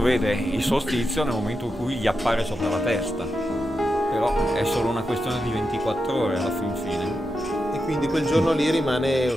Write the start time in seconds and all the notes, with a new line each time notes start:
Already playing: F1 F2 G#4
0.34 G#3 A#3 C4 C#4
0.79 F2
1.24 G#3 A3 D#4 F4
1.70 C2
2.14 G#3 A3 D#4 F4
2.59 F#2 A#3 D#4
3.04 A#3 E4 F#4
3.33 E4
3.50 C#2
3.79 G#4
3.93 A#3 E4 F#4
4.21 G#4
4.36 C#2 E4 A#4
4.65 G#4
4.79 E4
4.84 A#3 E4 F#4
5.08 F#4
5.29 C#2
5.55 G#4
5.67 G#4
5.73 A#3 E4 F#4
5.97 A#4
6.13 D#4
6.18 F2 A3
6.42 F4
6.62 G#3 A3 D#4 F4
6.88 G#4
7.02 D#4
7.07 C2 A3
7.35 F#4
7.49 G#3 A3 D#4 F4 G#4
7.79 A4
7.93 A#1 A#4
7.99 C#4
8.26 A#4
8.41 G#3 A#3 C4 C#4
8.70 D#4 A4
8.86 F2